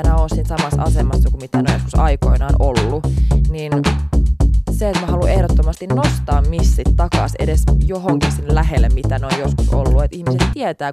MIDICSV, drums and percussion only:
0, 0, Header, 1, 2, 480
1, 0, Start_track
1, 0, Tempo, 545455
1, 994, Time_signature, 4, 2, 24, 8
1, 9268, End_track
2, 0, Start_track
2, 0, Title_t, "Drums"
2, 35, Note_on_c, 9, 36, 113
2, 38, Note_on_c, 9, 42, 94
2, 123, Note_off_c, 9, 36, 0
2, 126, Note_off_c, 9, 42, 0
2, 156, Note_on_c, 9, 42, 53
2, 244, Note_off_c, 9, 42, 0
2, 271, Note_on_c, 9, 42, 68
2, 359, Note_off_c, 9, 42, 0
2, 397, Note_on_c, 9, 42, 42
2, 485, Note_off_c, 9, 42, 0
2, 512, Note_on_c, 9, 42, 76
2, 515, Note_on_c, 9, 39, 87
2, 518, Note_on_c, 9, 38, 109
2, 600, Note_off_c, 9, 42, 0
2, 603, Note_off_c, 9, 39, 0
2, 606, Note_off_c, 9, 38, 0
2, 632, Note_on_c, 9, 42, 49
2, 720, Note_off_c, 9, 42, 0
2, 754, Note_on_c, 9, 36, 89
2, 754, Note_on_c, 9, 46, 60
2, 842, Note_off_c, 9, 36, 0
2, 842, Note_off_c, 9, 46, 0
2, 874, Note_on_c, 9, 42, 52
2, 962, Note_off_c, 9, 42, 0
2, 993, Note_on_c, 9, 42, 90
2, 994, Note_on_c, 9, 36, 112
2, 1081, Note_off_c, 9, 42, 0
2, 1082, Note_off_c, 9, 36, 0
2, 1113, Note_on_c, 9, 42, 50
2, 1201, Note_off_c, 9, 42, 0
2, 1235, Note_on_c, 9, 42, 74
2, 1323, Note_off_c, 9, 42, 0
2, 1355, Note_on_c, 9, 42, 58
2, 1443, Note_off_c, 9, 42, 0
2, 1475, Note_on_c, 9, 42, 89
2, 1478, Note_on_c, 9, 39, 85
2, 1481, Note_on_c, 9, 38, 108
2, 1563, Note_off_c, 9, 42, 0
2, 1566, Note_off_c, 9, 39, 0
2, 1569, Note_off_c, 9, 38, 0
2, 1594, Note_on_c, 9, 42, 53
2, 1682, Note_off_c, 9, 42, 0
2, 1713, Note_on_c, 9, 36, 104
2, 1718, Note_on_c, 9, 42, 70
2, 1801, Note_off_c, 9, 36, 0
2, 1806, Note_off_c, 9, 42, 0
2, 1832, Note_on_c, 9, 42, 52
2, 1920, Note_off_c, 9, 42, 0
2, 1954, Note_on_c, 9, 36, 111
2, 1958, Note_on_c, 9, 42, 91
2, 2042, Note_off_c, 9, 36, 0
2, 2046, Note_off_c, 9, 42, 0
2, 2076, Note_on_c, 9, 42, 52
2, 2164, Note_off_c, 9, 42, 0
2, 2191, Note_on_c, 9, 42, 71
2, 2193, Note_on_c, 9, 36, 98
2, 2279, Note_off_c, 9, 42, 0
2, 2281, Note_off_c, 9, 36, 0
2, 2316, Note_on_c, 9, 42, 45
2, 2404, Note_off_c, 9, 42, 0
2, 2430, Note_on_c, 9, 42, 78
2, 2433, Note_on_c, 9, 39, 83
2, 2436, Note_on_c, 9, 38, 115
2, 2518, Note_off_c, 9, 42, 0
2, 2521, Note_off_c, 9, 39, 0
2, 2524, Note_off_c, 9, 38, 0
2, 2550, Note_on_c, 9, 42, 47
2, 2638, Note_off_c, 9, 42, 0
2, 2673, Note_on_c, 9, 46, 65
2, 2761, Note_off_c, 9, 46, 0
2, 2792, Note_on_c, 9, 42, 52
2, 2793, Note_on_c, 9, 36, 92
2, 2880, Note_off_c, 9, 42, 0
2, 2881, Note_off_c, 9, 36, 0
2, 2911, Note_on_c, 9, 42, 97
2, 2913, Note_on_c, 9, 36, 106
2, 2999, Note_off_c, 9, 42, 0
2, 3001, Note_off_c, 9, 36, 0
2, 3034, Note_on_c, 9, 42, 51
2, 3122, Note_off_c, 9, 42, 0
2, 3154, Note_on_c, 9, 42, 78
2, 3242, Note_off_c, 9, 42, 0
2, 3272, Note_on_c, 9, 42, 59
2, 3360, Note_off_c, 9, 42, 0
2, 3391, Note_on_c, 9, 42, 91
2, 3394, Note_on_c, 9, 39, 95
2, 3397, Note_on_c, 9, 38, 109
2, 3479, Note_off_c, 9, 42, 0
2, 3482, Note_off_c, 9, 39, 0
2, 3485, Note_off_c, 9, 38, 0
2, 3511, Note_on_c, 9, 42, 49
2, 3599, Note_off_c, 9, 42, 0
2, 3632, Note_on_c, 9, 36, 101
2, 3637, Note_on_c, 9, 42, 72
2, 3720, Note_off_c, 9, 36, 0
2, 3725, Note_off_c, 9, 42, 0
2, 3751, Note_on_c, 9, 42, 50
2, 3839, Note_off_c, 9, 42, 0
2, 3873, Note_on_c, 9, 36, 117
2, 3877, Note_on_c, 9, 42, 97
2, 3961, Note_off_c, 9, 36, 0
2, 3965, Note_off_c, 9, 42, 0
2, 3995, Note_on_c, 9, 42, 53
2, 4083, Note_off_c, 9, 42, 0
2, 4111, Note_on_c, 9, 42, 73
2, 4199, Note_off_c, 9, 42, 0
2, 4236, Note_on_c, 9, 42, 46
2, 4324, Note_off_c, 9, 42, 0
2, 4350, Note_on_c, 9, 42, 76
2, 4353, Note_on_c, 9, 39, 81
2, 4356, Note_on_c, 9, 38, 112
2, 4438, Note_off_c, 9, 42, 0
2, 4441, Note_off_c, 9, 39, 0
2, 4444, Note_off_c, 9, 38, 0
2, 4470, Note_on_c, 9, 42, 47
2, 4558, Note_off_c, 9, 42, 0
2, 4593, Note_on_c, 9, 36, 88
2, 4593, Note_on_c, 9, 46, 58
2, 4681, Note_off_c, 9, 36, 0
2, 4681, Note_off_c, 9, 46, 0
2, 4714, Note_on_c, 9, 42, 47
2, 4802, Note_off_c, 9, 42, 0
2, 4833, Note_on_c, 9, 36, 112
2, 4833, Note_on_c, 9, 42, 93
2, 4921, Note_off_c, 9, 36, 0
2, 4921, Note_off_c, 9, 42, 0
2, 4953, Note_on_c, 9, 42, 50
2, 5041, Note_off_c, 9, 42, 0
2, 5074, Note_on_c, 9, 42, 78
2, 5162, Note_off_c, 9, 42, 0
2, 5192, Note_on_c, 9, 42, 58
2, 5280, Note_off_c, 9, 42, 0
2, 5312, Note_on_c, 9, 42, 83
2, 5316, Note_on_c, 9, 39, 88
2, 5318, Note_on_c, 9, 38, 106
2, 5400, Note_off_c, 9, 42, 0
2, 5404, Note_off_c, 9, 39, 0
2, 5406, Note_off_c, 9, 38, 0
2, 5433, Note_on_c, 9, 42, 47
2, 5521, Note_off_c, 9, 42, 0
2, 5552, Note_on_c, 9, 36, 101
2, 5558, Note_on_c, 9, 42, 68
2, 5640, Note_off_c, 9, 36, 0
2, 5646, Note_off_c, 9, 42, 0
2, 5672, Note_on_c, 9, 42, 49
2, 5760, Note_off_c, 9, 42, 0
2, 5794, Note_on_c, 9, 36, 116
2, 5799, Note_on_c, 9, 42, 94
2, 5882, Note_off_c, 9, 36, 0
2, 5887, Note_off_c, 9, 42, 0
2, 5916, Note_on_c, 9, 42, 52
2, 6004, Note_off_c, 9, 42, 0
2, 6032, Note_on_c, 9, 42, 74
2, 6033, Note_on_c, 9, 36, 98
2, 6120, Note_off_c, 9, 42, 0
2, 6121, Note_off_c, 9, 36, 0
2, 6159, Note_on_c, 9, 42, 43
2, 6247, Note_off_c, 9, 42, 0
2, 6273, Note_on_c, 9, 42, 77
2, 6276, Note_on_c, 9, 39, 87
2, 6279, Note_on_c, 9, 38, 110
2, 6361, Note_off_c, 9, 42, 0
2, 6364, Note_off_c, 9, 39, 0
2, 6367, Note_off_c, 9, 38, 0
2, 6393, Note_on_c, 9, 42, 50
2, 6481, Note_off_c, 9, 42, 0
2, 6517, Note_on_c, 9, 46, 61
2, 6605, Note_off_c, 9, 46, 0
2, 6635, Note_on_c, 9, 36, 89
2, 6637, Note_on_c, 9, 42, 50
2, 6723, Note_off_c, 9, 36, 0
2, 6725, Note_off_c, 9, 42, 0
2, 6755, Note_on_c, 9, 36, 106
2, 6755, Note_on_c, 9, 42, 85
2, 6843, Note_off_c, 9, 36, 0
2, 6843, Note_off_c, 9, 42, 0
2, 6876, Note_on_c, 9, 42, 48
2, 6964, Note_off_c, 9, 42, 0
2, 6997, Note_on_c, 9, 42, 73
2, 7085, Note_off_c, 9, 42, 0
2, 7115, Note_on_c, 9, 42, 58
2, 7203, Note_off_c, 9, 42, 0
2, 7234, Note_on_c, 9, 42, 86
2, 7237, Note_on_c, 9, 39, 95
2, 7240, Note_on_c, 9, 38, 118
2, 7322, Note_off_c, 9, 42, 0
2, 7325, Note_off_c, 9, 39, 0
2, 7328, Note_off_c, 9, 38, 0
2, 7354, Note_on_c, 9, 42, 51
2, 7442, Note_off_c, 9, 42, 0
2, 7473, Note_on_c, 9, 36, 97
2, 7479, Note_on_c, 9, 42, 65
2, 7561, Note_off_c, 9, 36, 0
2, 7567, Note_off_c, 9, 42, 0
2, 7593, Note_on_c, 9, 42, 49
2, 7681, Note_off_c, 9, 42, 0
2, 7715, Note_on_c, 9, 36, 118
2, 7718, Note_on_c, 9, 42, 96
2, 7803, Note_off_c, 9, 36, 0
2, 7806, Note_off_c, 9, 42, 0
2, 7835, Note_on_c, 9, 42, 54
2, 7923, Note_off_c, 9, 42, 0
2, 7951, Note_on_c, 9, 42, 70
2, 8039, Note_off_c, 9, 42, 0
2, 8077, Note_on_c, 9, 42, 47
2, 8165, Note_off_c, 9, 42, 0
2, 8191, Note_on_c, 9, 42, 76
2, 8194, Note_on_c, 9, 39, 85
2, 8197, Note_on_c, 9, 38, 112
2, 8279, Note_off_c, 9, 42, 0
2, 8282, Note_off_c, 9, 39, 0
2, 8285, Note_off_c, 9, 38, 0
2, 8310, Note_on_c, 9, 42, 47
2, 8398, Note_off_c, 9, 42, 0
2, 8434, Note_on_c, 9, 36, 92
2, 8434, Note_on_c, 9, 46, 61
2, 8522, Note_off_c, 9, 36, 0
2, 8522, Note_off_c, 9, 46, 0
2, 8554, Note_on_c, 9, 42, 51
2, 8642, Note_off_c, 9, 42, 0
2, 8673, Note_on_c, 9, 42, 85
2, 8674, Note_on_c, 9, 36, 114
2, 8761, Note_off_c, 9, 42, 0
2, 8762, Note_off_c, 9, 36, 0
2, 8793, Note_on_c, 9, 42, 51
2, 8881, Note_off_c, 9, 42, 0
2, 8915, Note_on_c, 9, 42, 72
2, 9003, Note_off_c, 9, 42, 0
2, 9032, Note_on_c, 9, 42, 59
2, 9120, Note_off_c, 9, 42, 0
2, 9151, Note_on_c, 9, 42, 87
2, 9155, Note_on_c, 9, 39, 89
2, 9157, Note_on_c, 9, 38, 114
2, 9239, Note_off_c, 9, 42, 0
2, 9243, Note_off_c, 9, 39, 0
2, 9245, Note_off_c, 9, 38, 0
2, 9268, End_track
0, 0, End_of_file